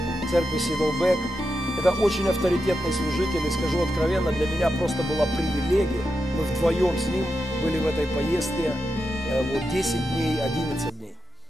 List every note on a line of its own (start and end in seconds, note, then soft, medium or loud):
0.00 0.19 F1 medium
0.00 0.23 F3 medium
0.00 10.90 C4 medium
0.00 9.55 D#4 medium
0.00 0.23 A4 medium
0.00 0.24 A5 loud
0.08 0.16 C4 medium
0.22 9.51 C2 medium
0.22 9.54 C3 medium
0.22 0.39 C4 loud
0.22 1.40 C6 loud
0.51 0.60 A#3 medium
0.66 0.74 C4 medium
0.66 5.36 G4 medium
0.80 0.97 C4 medium
1.09 1.18 A#3 medium
1.24 1.32 C4 medium
1.38 1.55 D4 medium
1.38 2.57 D6 loud
1.68 1.76 C4 medium
1.82 1.91 A#3 medium
1.97 2.13 A3 medium
2.26 2.34 A#3 medium
2.41 2.49 C4 medium
2.55 2.72 C4 loud
2.55 4.30 C6 loud
2.85 2.93 A#3 medium
2.99 3.07 C4 medium
3.14 3.30 C4 medium
3.43 3.51 A#3 medium
3.58 3.66 C4 medium
3.72 3.89 D4 medium
4.01 4.09 C4 medium
4.15 4.24 A#3 medium
4.30 4.47 A3 medium
4.30 4.85 D#5 loud
4.60 4.68 A#3 medium
4.73 4.82 C4 medium
4.88 5.05 C4 loud
4.88 5.77 G5 loud
5.18 5.26 A#3 medium
5.18 10.90 A4 medium
5.33 5.41 C4 medium
5.47 5.63 C4 medium
5.76 5.84 A#3 medium
5.76 8.98 C5 loud
5.91 5.99 C4 medium
6.05 6.21 D4 medium
6.34 6.42 C4 medium
6.49 6.57 A#3 medium
6.64 6.80 A3 medium
6.92 7.01 A#3 medium
7.07 7.15 C4 medium
7.21 7.38 C4 loud
7.51 7.59 A#3 medium
7.65 7.73 C4 medium
7.80 7.96 C4 medium
8.09 8.17 A#3 medium
8.24 8.32 C4 medium
8.38 8.54 D4 medium
8.67 8.75 C4 medium
8.82 8.90 A#3 medium
8.96 9.12 A3 medium
8.96 9.56 D#5 loud
9.25 9.33 A#3 medium
9.40 9.48 C4 medium
9.54 10.90 A#1 medium
9.54 10.90 A#2 medium
9.54 9.71 D4 loud
9.54 9.63 G5 loud
9.61 9.70 F5 medium
9.69 10.73 G5 loud
9.84 9.92 A#3 medium
9.90 10.90 G4 medium
9.98 10.90 A#3 medium
9.98 10.06 C4 medium
10.12 10.29 C4 medium
10.12 10.90 D4 medium
10.41 10.50 A#3 medium
10.56 10.64 D4 medium
10.71 10.87 D4 medium
10.71 10.90 A5 loud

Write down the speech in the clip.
церкви Сидлбек. Это очень авторитетный служитель, и скажу откровенно, для меня просто была привилегия. Мы вдвоем с ним были в этой поездке э, вот 10 дней, 11 дней.